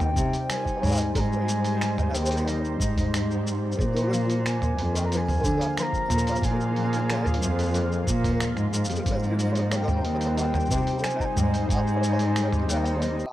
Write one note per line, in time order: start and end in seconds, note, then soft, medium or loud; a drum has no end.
0.00 0.15 G3 medium
0.00 3.79 G3 medium
0.00 0.33 C4 medium
0.00 0.66 D#4 loud
0.00 3.79 D#4 medium
0.00 1.65 G4 medium
0.00 0.52 G5 loud
0.00 mid tom medium
0.00 shaker soft
0.16 0.28 C3 medium
0.16 0.48 G3 medium
0.16 kick loud
0.16 shaker medium
0.33 1.98 C4 medium
0.33 open hi-hat soft
0.33 shaker soft
0.38 5.78 C5 medium
0.50 0.82 G3 medium
0.50 1.16 G#5 loud
0.50 finger snap loud
0.50 open hi-hat medium
0.50 shaker soft
0.66 1.16 D#4 medium
0.66 kick medium
0.66 shaker soft
0.82 1.06 G#2 medium
0.82 1.81 G3 loud
0.82 mid tom medium
0.82 shaker soft
0.86 shaker soft
0.89 shaker soft
0.92 shaker soft
0.94 shaker medium
0.97 open hi-hat soft
0.97 shaker medium
1.00 shaker soft
1.15 2.07 G#2 loud
1.15 2.31 D#4 loud
1.15 1.21 A#5 loud
1.15 kick loud
1.15 open hi-hat medium
1.15 shaker soft
1.20 2.16 G#5 loud
1.32 shaker soft
1.48 open hi-hat soft
1.48 shaker medium
1.65 3.29 G4 medium
1.65 open hi-hat soft
1.65 shaker soft
1.81 2.13 G3 medium
1.81 finger snap loud
1.81 open hi-hat medium
1.81 shaker soft
1.98 3.63 C4 medium
1.98 mid tom medium
1.98 shaker soft
2.14 2.72 D#2 loud
2.14 2.46 G3 medium
2.14 2.50 G5 loud
2.14 open hi-hat medium
2.14 shaker medium
2.26 shaker medium
2.31 2.80 D#4 medium
2.31 open hi-hat soft
2.31 shaker soft
2.37 shaker medium
2.47 3.45 G3 loud
2.47 3.46 D#5 medium
2.47 open hi-hat medium
2.47 shaker soft
2.65 shaker soft
2.80 3.71 G#2 medium
2.80 4.02 D#4 loud
2.80 kick loud
2.80 shaker medium
2.96 kick medium
2.96 mid tom medium
2.96 open hi-hat soft
2.96 shaker soft
3.14 finger snap loud
3.14 open hi-hat medium
3.14 shaker soft
3.30 5.65 G4 medium
3.30 shaker soft
3.46 3.84 G3 medium
3.46 shaker medium
3.63 6.63 C4 medium
3.72 shaker soft
3.79 4.70 A#2 loud
3.79 4.12 F3 medium
3.79 11.17 A#3 medium
3.79 kick loud
3.79 shaker soft
3.96 4.45 D4 medium
3.96 open hi-hat soft
3.96 shaker soft
4.13 5.10 F3 loud
4.13 4.21 F5 medium
4.13 open hi-hat soft
4.13 shaker medium
4.27 11.18 F4 medium
4.27 open hi-hat soft
4.27 shaker soft
4.45 5.60 D4 loud
4.45 5.00 G#5 loud
4.45 finger snap loud
4.45 open hi-hat soft
4.45 shaker soft
4.62 mid tom medium
4.62 shaker soft
4.78 5.36 F2 medium
4.78 open hi-hat medium
4.95 6.59 F4 medium
4.95 open hi-hat soft
4.95 shaker medium
5.05 5.13 A#5 medium
5.11 5.43 F3 medium
5.11 5.18 A#5 loud
5.11 open hi-hat medium
5.11 shaker soft
5.17 5.81 G#5 loud
5.27 6.92 A#3 medium
5.27 mid tom medium
5.27 shaker soft
5.32 shaker soft
5.34 shaker soft
5.37 10.57 F5 loud
5.37 shaker soft
5.39 shaker soft
5.42 5.55 D3 medium
5.42 5.76 F3 medium
5.42 kick loud
5.42 shaker soft
5.45 shaker medium
5.59 6.10 D4 medium
5.59 9.05 G#4 medium
5.59 open hi-hat soft
5.59 shaker soft
5.77 6.75 F3 loud
5.77 5.83 C6 loud
5.77 finger snap loud
5.77 open hi-hat medium
5.77 shaker soft
5.82 6.46 A#5 loud
5.93 kick medium
5.93 shaker soft
6.09 6.33 A#2 medium
6.09 7.25 D4 loud
6.09 mid tom medium
6.09 shaker medium
6.18 shaker medium
6.27 open hi-hat soft
6.27 shaker medium
6.35 shaker soft
6.42 7.34 A#2 loud
6.42 7.75 G#5 medium
6.42 kick loud
6.42 open hi-hat medium
6.42 shaker soft
6.60 8.56 F4 medium
6.60 shaker soft
6.76 7.08 F3 medium
6.76 open hi-hat soft
6.92 8.23 A#3 medium
6.92 open hi-hat soft
6.92 shaker soft
7.09 7.41 F3 medium
7.09 finger snap medium
7.09 open hi-hat medium
7.09 shaker soft
7.26 7.74 D4 medium
7.26 mid tom medium
7.26 shaker soft
7.34 open hi-hat medium
7.42 8.00 F2 loud
7.42 8.88 F3 loud
7.42 shaker medium
7.59 open hi-hat soft
7.59 shaker soft
7.62 shaker soft
7.65 shaker soft
7.67 shaker soft
7.70 shaker soft
7.72 9.62 D4 medium
7.72 open hi-hat soft
7.72 shaker soft
7.75 shaker soft
7.92 shaker soft
8.07 8.57 A#2 loud
8.07 kick loud
8.07 shaker medium
8.24 11.45 A#3 medium
8.24 kick medium
8.24 mid tom medium
8.24 open hi-hat soft
8.24 shaker soft
8.40 9.11 G#3 medium
8.40 finger snap loud
8.40 open hi-hat medium
8.40 shaker soft
8.57 8.69 G#2 loud
8.57 11.09 F4 medium
8.57 finger snap soft
8.57 shaker soft
8.73 8.85 G#2 loud
8.73 10.85 A#4 medium
8.73 shaker medium
8.85 shaker medium
8.89 9.02 F2 medium
8.89 9.11 F3 loud
8.89 open hi-hat soft
8.89 shaker soft
8.96 shaker soft
9.06 9.97 G#2 loud
9.06 9.38 G3 medium
9.06 kick loud
9.06 open hi-hat medium
9.06 shaker soft
9.23 10.87 C4 medium
9.23 shaker soft
9.29 13.26 D#4 medium
9.35 13.26 C5 medium
9.35 open hi-hat soft
9.39 9.71 G3 medium
9.39 9.48 D#5 medium
9.39 shaker medium
9.55 10.05 D#4 medium
9.55 open hi-hat soft
9.55 shaker soft
9.71 10.70 G3 medium
9.71 10.35 G5 loud
9.71 finger snap medium
9.71 open hi-hat medium
9.71 shaker soft
9.88 mid tom medium
9.88 shaker soft
10.05 10.64 D#2 loud
10.05 13.26 G3 medium
10.05 11.20 D#4 loud
10.05 open hi-hat medium
10.21 open hi-hat soft
10.21 shaker soft
10.38 11.05 G5 loud
10.38 open hi-hat medium
10.38 shaker soft
10.54 12.19 G4 medium
10.54 mid tom medium
10.54 shaker soft
10.60 shaker soft
10.65 shaker soft
10.70 10.82 C3 medium
10.70 11.03 G3 medium
10.70 kick loud
10.70 shaker medium
10.82 shaker soft
10.87 12.52 C4 medium
10.87 open hi-hat soft
10.87 shaker soft
10.98 shaker soft
11.04 11.36 G3 medium
11.04 11.22 G#5 loud
11.04 finger snap loud
11.04 open hi-hat medium
11.04 shaker soft
11.10 shaker soft
11.20 11.70 D#4 medium
11.20 11.26 A#5 medium
11.20 kick medium
11.20 shaker soft
11.25 11.39 G#5 loud
11.37 11.61 G#2 medium
11.37 12.35 G3 medium
11.37 11.43 G5 medium
11.37 mid tom medium
11.37 shaker medium
11.42 11.69 G#5 loud
11.54 open hi-hat soft
11.54 shaker soft
11.69 12.61 G#2 loud
11.69 12.85 D#4 loud
11.69 12.65 G#5 loud
11.69 kick loud
11.69 open hi-hat medium
11.69 shaker soft
11.87 shaker soft
12.03 open hi-hat soft
12.03 shaker medium
12.19 13.26 G4 medium
12.19 open hi-hat soft
12.19 shaker soft
12.36 12.68 G3 medium
12.36 finger snap loud
12.36 open hi-hat medium
12.36 shaker soft
12.53 13.26 C4 medium
12.53 mid tom medium
12.53 shaker soft
12.69 13.26 D#2 loud
12.69 13.01 G3 medium
12.69 13.02 G5 loud
12.69 open hi-hat medium
12.69 shaker medium
12.86 13.26 D#4 medium
12.86 open hi-hat soft
12.86 shaker soft
13.00 13.26 G3 loud
13.00 13.26 D#5 medium
13.00 open hi-hat medium
13.00 shaker soft
13.19 shaker soft